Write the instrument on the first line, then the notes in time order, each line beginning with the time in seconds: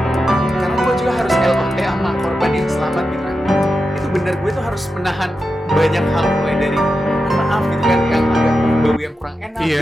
grand piano
Already playing: E1 E2 E3 G3 E4 G4 E5 G5
0.05 C4
0.17 E4
0.28 D2 D5 B5 D6
0.42 F#3
0.54 F#4
0.67 B3
0.78 F#3 B4 F#5 B5
0.93 F#4
1.06 B3
1.18 F#4
1.30 C2 E4 C5 E5
1.45 G3
1.59 E4
1.73 G3
1.86 G2
2.00 G3
2.14 C4
2.29 E4
2.40 D2 A4 F#5 A5
2.56 F#3
2.69 D4
2.82 C4
2.96 F#3
3.10 D4
3.24 F#4
3.37 D4
3.45 G2 G3 B3 D4 G5
3.49 G1 G4 D5
5.41 A4 A5
5.69 G1 G2 A#4 G5 A#5
5.99 G3 A#3 D4
6.23 G1 G2 G4 D5 G5
6.52 G3 A#3 D4
6.77 G1 G2 D5 A#5 D6
7.06 G3 A#3 D4
7.30 G1 G2 C5 C6
7.59 G3 A#3 D4
7.83 D#1 D#2 A#4 G5 A#5
8.11 G3 A#3 D#4
8.35 D#1 D#2 G4 D#5 G5
8.63 G3 A#3 D#4
8.89 D#1 D#2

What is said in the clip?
Karena gue juga harus LOT sama korban yang selamat gitu kan. Hmm. Itu bener gue tuh harus menahan banyak hal mulai dari mohon maaf gitu kan yang agak bau yang kurang enak gitu.